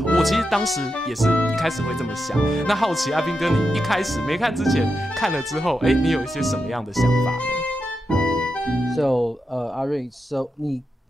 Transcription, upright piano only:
\new Staff \with { instrumentName = "Upright piano" } { \clef bass \time 4/4 \key g \major \tempo 4 = 104 <d, d fis a d' a'>8 r4. <a,, a, e b c' a'>8 r8 <e,, e,>8 r8 | <d, d fis a d' a'>8 r4. <a,, a, fis a d' a'>8 r8 <d, d>8 r32 e,32 f,32 fis,32 | <g,, g, d g b g'>8 r4. <c, c d g c' ees'>8 r8 <g,, g,>8 r8 | <b,, b, d g b g'>8 r4. <e, d e g b e'>8 r8 <b,, b,>8 r8 | }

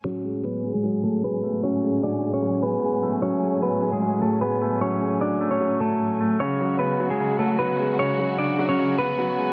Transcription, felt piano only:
\new Staff \with { instrumentName = "Felt piano" } { \clef bass \time 4/4 \key fis \minor \tempo 4 = 151 fis8 gis8 fis8 gis8 fis8 gis8 gis8 a8 | fis8 gis8 fis8 gis8 fis8 gis8 gis8 a8 | fis8 gis8 fis8 gis8 fis8 gis8 gis8 a8 | fis8 gis8 fis8 a8 fis4. a8 |
cis8 fis8 cis8 fis8 cis8 fis8 fis8 gis8 | cis8 fis8 cis8 fis8 cis8 fis8 fis8 gis8 | }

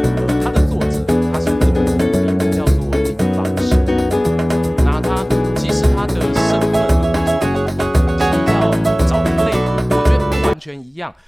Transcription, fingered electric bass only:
\new Staff \with { instrumentName = "Fingered electric bass" } { \clef bass \time 4/4 \key a \major \tempo 4 = 114 b,,4 d,4 e,4 f,4 | fis,4 cis,4 fis,4 fis,4 | e,4 b,,4 b,,8 d,8 cis,8 b,,8 | a,,4 e,4 fis,,4 e,4 |
a,,4 e,4 b,,4 cis,4 | }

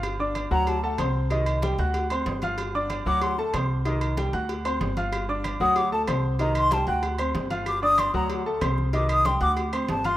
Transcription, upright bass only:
\new Staff \with { instrumentName = "Upright bass" } { \clef bass \time 4/4 \key d \phrygian \tempo 4 = 189 g,,4. d,4. c,4~ | c,4. d,4. g,,4~ | g,,4. d,4. c,4~ | c,4. d,4. g,,4~ |
g,,4. d,4. c,4~ | c,4. d,4. g,,4~ | g,,4. d,4. c,4~ | c,4. d,4. g,,4 | }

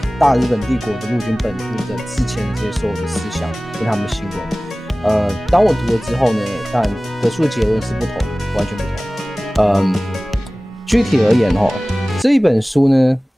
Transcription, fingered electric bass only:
\new Staff \with { instrumentName = "Fingered electric bass" } { \clef bass \time 7/8 \key b \major \tempo 4 = 155 b,,4. b,,8 r4. | b,2 b,,4. | e,4. e,8 r4. | e2 e,4. |
b,,4. b,,8 r4. | b,2 b,,4. | fis,,4. fis,,8 r4. | fis,2 r4. |
g,4. g8 r8 fis,4 | }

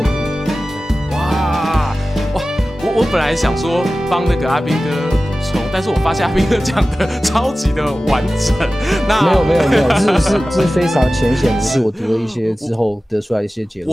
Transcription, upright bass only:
\new Staff \with { instrumentName = "Upright bass" } { \clef bass \time 4/4 \key g \major \tempo 4 = 142 g,,2 d,2 | g,,2 g,,4 fis,,4 | e,,2 b,,2 | g,,2 b,,4 c,4 |
d,2 b,,4 a,,4 | g,,2 d,2 | c,2 g,,2 | }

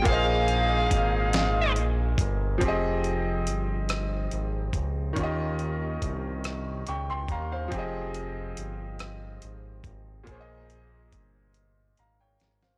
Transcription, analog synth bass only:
\new Staff \with { instrumentName = "Analog synth bass" } { \clef bass \time 6/8 \key f \minor \tempo 4. = 47 bes,,4 aes,,4 bes,,8 g,,8 | f,,4 g,,4 aes,,8 des,8 | ees,4 c,4 des,8 ees,8 | f,,4 g,,4 aes,,8 aes,,8 |
bes,,4 g,,4 aes,,8 aes,,8 | }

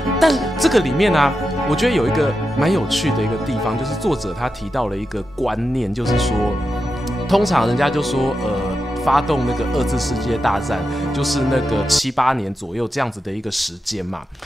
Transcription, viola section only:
\new Staff \with { instrumentName = "Viola section" } { \time 3/4 \tempo 4 = 90 des'16 des'16 des'16 des'16 r16 des'16 des'16 des'16 des'16 des'16 des'16 des'16 | cis'16 cis'16 cis'16 cis'16 r16 cis'16 cis'16 cis'16 cis'16 cis'16 cis'16 cis'16 | r2. | d'2.~ |
d'2. | d'2. | }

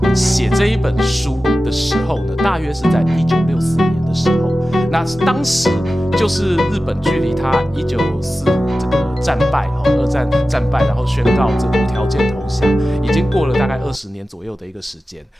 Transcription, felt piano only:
\new Staff \with { instrumentName = "Felt piano" } { \time 6/8 \key g \lydian \tempo 4. = 43 b,,4. <d' a'>4. | e,4. <fis' b'>4. | fis,4. <e' b'>4. | b,,4. <d' cis''>4. |
b,,4. <d' a'>4. | }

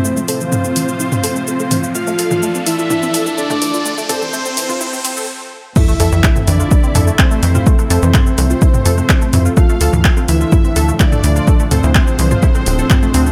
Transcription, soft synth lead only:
\new Staff \with { instrumentName = "Soft synth lead" } { \time 4/4 \key f \lydian \tempo 4 = 126 c'8 c'2.~ c'8 | f'4. e'4. d'4~ | d'8 c'2~ c'8 r4 | e'4. d'4. c'4~ |
c'8 c'2.~ c'8 | f'4. e'4. d'4~ | d'8 c'2.~ c'8 | }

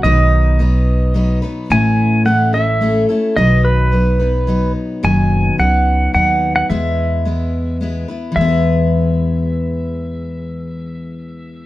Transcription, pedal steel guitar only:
\new Staff \with { instrumentName = "Pedal steel guitar" } { \time 3/4 \key e \major \tempo 4 = 108 dis''2~ dis''8 r8 | gis''4 fis''8 e''4 r8 | dis''8 b'2 r8 | gis''4 fis''4 fis''8. fis''16 |
e''2 r4 | e''2.~ | e''2. | }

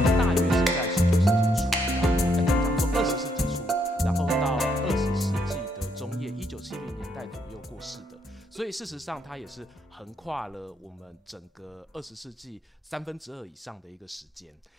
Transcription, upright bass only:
\new Staff \with { instrumentName = "Upright bass" } { \clef bass \time 4/4 \key f \lydian \tempo 4 = 99 f,4 r8 f,8 a,8 c,4 f,8 | d,8 r4 d,8 r8 f,8 d,4 | g,4 r8 g,8 b,8 d,4 g,8 | c,8 r4 c,8 r8 e,8 c,4 |
f,4 r8 f,8 g,8 d,8 b,8 b,8 | }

